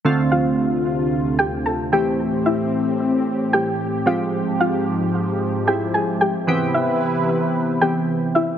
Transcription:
<<
  \new Staff \with { instrumentName = "Synth pluck" } { \time 4/4 \key d \dorian \tempo 4 = 112 r8 <f' f''>16 r4. r16 <g' g''>8 <a' a''>16 r16 <g' g''>16 r16 | r8 <e' e''>16 r4. r16 <g' g''>8 r8 <f' f''>16 r16 | r8 <f' f''>16 r4. r16 <g' g''>8 <aes' aes''>16 r16 <g' g''>16 r16 | r8 <e' e''>16 r4. r16 <g' g''>8 r8 <e' e''>16 r16 | }
  \new Staff \with { instrumentName = "Synth keys" } { \time 4/4 \key d \dorian <d a c' f'>2.~ <d a c' f'>8 <e a c' g'>8~ | <e a c' g'>2.~ <e a c' g'>8 <f aes c' g'>8~ | <f aes c' g'>2~ <f aes c' g'>8 <f aes c' e'>4. | <e b c' g'>2~ <e b c' g'>8 <e b c' g'>4. | }
  \new Staff \with { instrumentName = "Analog synth pad" } { \clef bass \time 4/4 \key d \dorian <d, c f'>2.~ <d, c f'>8 <a, c' g'>8~ | <a, c' g'>2.~ <a, c' g'>8 <aes, f>8~ | <aes, f>1 | <c e' b'>1 | }
>>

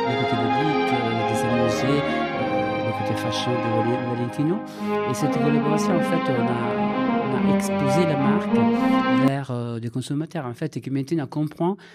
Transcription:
<<
  \new Staff \with { instrumentName = "Viola section" } { \time 4/4 \key aes \major \tempo 4 = 104 << { aes'2 aes'4 g'8 f'8 | ees'4 ees'2~ ees'8 r8 | aes8. c'16 bes8 aes8 c'8. bes16 aes8. c'16 | bes16 aes16 g8 g4 aes8 bes8 c'4 | } \\ { c'2 c'4 des'4 | c'4 c'2~ c'8 r8 | r1 | r1 | } >> }
  \new Staff \with { instrumentName = "Violin section" } { \time 4/4 \key aes \major f''8. aes''16 g''8 f''8 aes''8 ees''8 f''8. g''16 | g''4 aes''2~ aes''8 r8 | aes8. c'16 bes8 aes8 c'8. bes16 aes8. c'16 | bes16 aes16 g8 g4 aes8 bes8 c'4 | }
  \new Staff \with { instrumentName = "Violin section" } { \time 4/4 \key aes \major aes'2 c''4 des''4 | c''2.~ c''8 r8 | aes8. c'16 bes8 aes8 c'8. bes16 aes8. c'16 | bes16 aes16 g8 g4 aes8 bes8 c'4 | }
  \new Staff \with { instrumentName = "Cello section" } { \clef bass \time 4/4 \key aes \major f,2 ees,2 | aes,2.~ aes,8 r8 | aes8. c'16 bes8 aes8 c'8. bes16 aes8. c'16 | bes16 aes16 g8 g4 aes8 bes8 c'4 | }
  \new Staff \with { instrumentName = "Double bass section" } { \clef bass \time 4/4 \key aes \major f,,2 ees,2 | aes,,2.~ aes,,8 r8 | aes,,8. c,16 bes,,8 aes,,8 c,8. bes,,16 aes,,8. c,16 | bes,,16 aes,,16 g,,8 g,,4 aes,,8 bes,,8 c,4 | }
>>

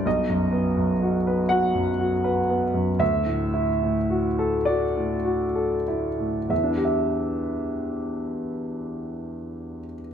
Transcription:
\new Staff \with { instrumentName = "Grand piano" } { \time 6/8 \key e \minor \tempo 4. = 35 << { dis''4. fis''4. | e''4. d''4 r8 | <e, e d' e' g' e''>2. | } \\ { b,,16 fis,16 b16 fis,16 fis'16 b'16 fis'16 fis,16 fis'16 b'16 b16 fis,16 | d,16 a,16 e'16 a,16 fis'16 a'16 fis'16 a,16 fis'16 a'16 e'16 a,16 | r2. | } >> }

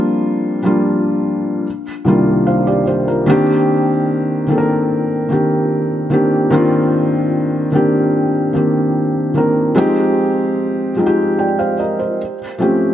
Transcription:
\new Staff \with { instrumentName = "Felt piano" } { \time 4/4 \key c \minor \tempo 4 = 74 << { r2. <c'' f''>16 <g' d''>16 <g' c''>16 <f' bes'>16~ | <f' bes'>16 r2. r8. | r1 | r2 <d'' g''>16 <c'' f''>16 <bes' ees''>16 <g' c''>8 r8. | } \\ { <f g bes d' f'>8. <f g bes d' f'>4~ <f g bes d' f'>16 r8 <c, ees g bes d' f'>4 r8 | <ees bes c' d' g'>4. <ees bes c' d' a' bes'>4 <ees bes c' d' g'>4 <ees bes c' d' g'>8 | <ees bes c' d' f'>4. <ees bes c' d' g'>4 <ees bes c' d' g'>4 <ees bes c' d' bes'>8 | <f aes c' ees' g'>4. <f aes c' ees' f' g'>4 r4 <eis a bis cis' g'>8 | } >> }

